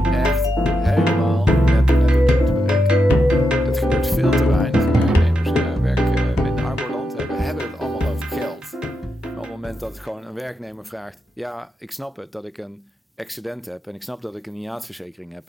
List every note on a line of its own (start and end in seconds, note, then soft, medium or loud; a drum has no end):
0.00 0.80 G1 loud
0.00 0.27 A5 loud
0.05 0.25 F3 medium
0.05 0.25 C4 medium
0.05 0.26 E4 medium
0.05 high timbale medium
0.25 0.46 D5 medium
0.25 high bongo medium
0.25 high conga soft
0.25 high timbale loud
0.25 claves medium
0.45 1.23 F5 medium
0.45 high bongo soft
0.45 high conga soft
0.56 0.85 F3 medium
0.56 0.85 A3 medium
0.56 0.85 B3 medium
0.56 0.85 E4 medium
0.66 high bongo medium
0.66 high conga medium
0.66 high timbale medium
0.85 1.43 G2 medium
0.85 high conga soft
0.97 1.32 E3 loud
0.97 1.32 F3 medium
0.97 1.32 A3 medium
0.97 1.32 B3 medium
1.06 high bongo medium
1.06 high conga soft
1.06 high timbale medium
1.06 claves medium
1.27 high bongo soft
1.27 high conga soft
1.47 2.43 C2 loud
1.47 1.76 F3 medium
1.47 1.76 A3 medium
1.47 1.76 B3 medium
1.47 1.76 E4 loud
1.47 high bongo medium
1.47 low bongo medium
1.47 high conga medium
1.47 high timbale medium
1.67 high bongo soft
1.67 high conga medium
1.67 high timbale medium
1.67 claves medium
1.88 2.24 B3 medium
1.88 2.24 D4 medium
1.88 2.24 E4 medium
1.88 high bongo medium
1.88 high conga soft
1.88 high timbale medium
2.08 2.30 B4 loud
2.08 high conga soft
2.08 high timbale medium
2.29 2.67 C5 medium
2.29 high bongo medium
2.29 high conga medium
2.29 high timbale medium
2.29 claves medium
2.40 2.75 B2 medium
2.40 2.75 D4 medium
2.40 2.75 E4 medium
2.48 3.06 G2 medium
2.69 2.90 D5 medium
2.69 high bongo medium
2.69 high conga soft
2.69 high timbale medium
2.90 3.19 B3 medium
2.90 3.19 D4 medium
2.90 3.19 E4 medium
2.90 3.32 B4 medium
2.90 high conga soft
2.90 high timbale medium
2.90 claves medium
3.10 4.06 C2 medium
3.10 high bongo medium
3.10 low bongo medium
3.10 high conga medium
3.10 low timbale medium
3.30 3.67 B2 medium
3.30 3.67 D4 medium
3.30 3.67 E4 medium
3.30 4.69 C5 loud
3.30 high conga medium
3.30 high timbale medium
3.51 high bongo medium
3.51 high conga soft
3.51 high timbale medium
3.51 claves medium
3.72 high bongo soft
3.72 high conga soft
3.82 4.11 B3 medium
3.82 4.11 D4 medium
3.82 4.11 G4 medium
3.92 high bongo medium
3.92 high conga medium
3.92 high timbale medium
4.12 4.50 C2 medium
4.12 high conga soft
4.23 4.59 B2 medium
4.23 4.59 D4 medium
4.23 4.59 E4 loud
4.33 high bongo loud
4.33 high conga soft
4.33 high timbale medium
4.33 claves medium
4.46 high bongo medium
4.53 4.72 D2 medium
4.53 high conga medium
4.60 low bongo medium
4.74 5.10 E2 medium
4.74 5.03 B3 medium
4.74 5.03 D4 medium
4.74 5.03 E4 loud
4.74 low bongo medium
4.74 low conga medium
4.74 high timbale medium
4.74 low timbale medium
4.88 low bongo medium
4.95 low conga loud
4.95 high timbale medium
4.95 claves medium
5.01 low bongo medium
5.08 low timbale medium
5.15 5.72 E2 loud
5.15 high bongo medium
5.15 high conga soft
5.15 high timbale medium
5.36 high conga soft
5.36 high timbale medium
5.46 5.81 B3 medium
5.46 5.81 D4 medium
5.46 5.82 G4 medium
5.56 high bongo medium
5.56 high conga medium
5.56 high timbale medium
5.56 claves medium
5.76 6.33 B1 medium
5.97 6.25 B3 medium
5.97 6.25 D4 medium
5.97 6.25 G4 loud
5.97 high bongo medium
5.97 high conga soft
5.97 high timbale medium
6.17 high conga soft
6.17 high timbale medium
6.17 claves medium
6.37 6.73 A1 medium
6.37 6.73 B3 medium
6.37 6.73 D4 medium
6.37 6.73 G4 loud
6.37 high bongo medium
6.37 low bongo medium
6.37 high conga medium
6.58 high conga medium
6.58 high timbale medium
6.78 high bongo medium
6.78 high conga soft
6.78 high timbale loud
6.78 claves medium
6.89 7.17 B3 medium
6.89 7.17 D4 medium
6.89 7.17 G4 medium
6.98 high bongo soft
6.98 high conga soft
7.19 high bongo medium
7.19 high conga medium
7.19 high timbale medium
7.29 7.65 B3 medium
7.29 7.65 D4 medium
7.29 7.65 G4 loud
7.39 7.96 E2 medium
7.39 high conga soft
7.60 high bongo medium
7.60 high conga soft
7.60 high timbale medium
7.60 claves medium
7.80 8.16 B3 medium
7.80 8.16 D4 medium
7.80 8.16 G4 loud
7.80 high bongo soft
7.80 high conga soft
8.01 8.37 D2 medium
8.01 high bongo medium
8.01 low bongo medium
8.01 high conga medium
8.01 high timbale medium
8.21 high bongo soft
8.21 high timbale medium
8.21 claves medium
8.31 8.42 B3 loud
8.31 8.42 D4 medium
8.31 8.42 G4 loud
8.42 high bongo medium
8.42 high conga soft
8.42 high timbale medium
8.62 high conga soft
8.62 high timbale medium
8.73 9.08 C4 medium
8.73 9.08 E4 medium
8.73 9.09 F4 medium
8.82 high bongo medium
8.82 high conga medium
8.82 high timbale medium
8.82 claves medium
9.03 9.60 A1 medium
9.23 9.52 C4 medium
9.23 9.52 E4 loud
9.23 9.52 F4 loud
9.23 high bongo medium
9.23 high conga soft
9.23 high timbale medium
9.44 high conga soft
9.44 high timbale medium
9.44 claves medium
9.64 10.01 G1 medium
9.64 10.00 C4 medium
9.64 10.00 E4 medium
9.64 10.00 F4 loud
9.64 high bongo medium
9.64 low bongo medium
9.64 high conga medium
9.85 high conga medium
9.85 high timbale medium
10.05 high bongo medium
10.05 high conga soft
10.05 high timbale medium
10.05 claves medium
10.15 10.44 A3 medium
10.15 10.44 B3 medium
10.15 10.44 F4 medium
10.25 high bongo soft
10.25 high conga soft
10.46 high bongo medium
10.46 high conga medium
10.46 high timbale medium
10.57 10.92 A3 medium
10.57 10.92 B3 medium
10.57 10.92 F4 medium
10.66 11.24 B1 medium
10.66 high conga soft
10.87 high bongo medium
10.87 high conga soft
10.87 high timbale medium
10.87 claves medium
11.07 11.43 A3 medium
11.07 11.43 B3 medium
11.07 11.44 F4 loud
11.07 high bongo medium
11.07 high conga medium
11.27 11.63 G1 medium
11.27 high bongo medium
11.27 low conga loud
11.27 high timbale medium
11.48 low bongo loud
11.48 low conga medium
11.48 high timbale medium
11.48 claves medium
11.58 11.69 A3 loud
11.58 11.69 B3 loud
11.58 11.69 F4 loud
11.58 low timbale medium